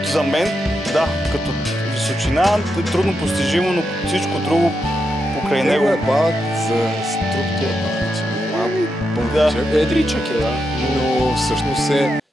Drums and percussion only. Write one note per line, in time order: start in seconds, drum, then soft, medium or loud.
0.06 closed hi-hat medium
0.45 closed hi-hat medium
0.66 kick medium
0.85 snare medium
0.85 closed hi-hat medium
1.25 kick medium
1.25 closed hi-hat medium
1.65 closed hi-hat medium
2.04 closed hi-hat medium
2.25 kick medium
2.44 snare loud
2.44 closed hi-hat medium
2.64 snare soft
2.85 snare medium
3.03 floor tom medium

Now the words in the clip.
За мен, да, като височина е трудно постижимо, но всичко друго покрай Те него... го е бават за структурата, нали? Че бил малко Еми, пълничък, Едричък е, да. но... Но, но всъщност е